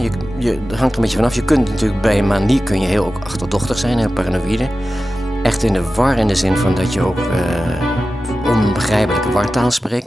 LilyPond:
<<
  \new Staff \with { instrumentName = "Music box" } { \time 5/4 \key fis \dorian \tempo 4 = 92 r1 r4 | r1 <dis'' dis'''>4~ | <dis'' dis'''>2 r4. e'''4. | }
  \new Staff \with { instrumentName = "Violin section" } { \time 5/4 \key fis \dorian r1 r4 | r1 r4 | <fis'' gis'' a''>1~ <fis'' gis'' a''>4 | }
  \new Staff \with { instrumentName = "Viola section" } { \time 5/4 \key fis \dorian <cis' a'>1~ <cis' a'>4 | <cis' a'>1~ <cis' a'>4 | <d' b'>16 <cis' fis'>16 <b d'>16 <cis' fis'>16 <d' b'>16 <cis' fis'>16 <b d'>16 <cis' fis'>16 <d' b'>16 <cis' fis'>16 r16 <cis' fis'>16 <d' b'>16 <cis' fis'>16 <b d'>16 <cis' fis'>16 <d' b'>16 <cis' fis'>16 <b d'>16 <cis' fis'>16 | }
  \new Staff \with { instrumentName = "Cello section" } { \clef bass \time 5/4 \key fis \dorian fis,1~ fis,4 | fis,1~ fis,4 | b,16 b,16 b,16 b,16 b,16 b,16 b,16 b,16 b,16 b,16 r16 b,16 b,16 b,16 b,16 b,16 b,16 b,16 b,16 b,16 | }
  \new Staff \with { instrumentName = "Double bass section" } { \clef bass \time 5/4 \key fis \dorian fis,,4 r1 | fis,,4 r1 | b,,16 r1 r8. | }
  \new Staff \with { instrumentName = "Sub bass" } { \clef bass \time 5/4 \key fis \dorian fis,,1~ fis,,4 | fis,,1~ fis,,4 | b,,1~ b,,4 | }
>>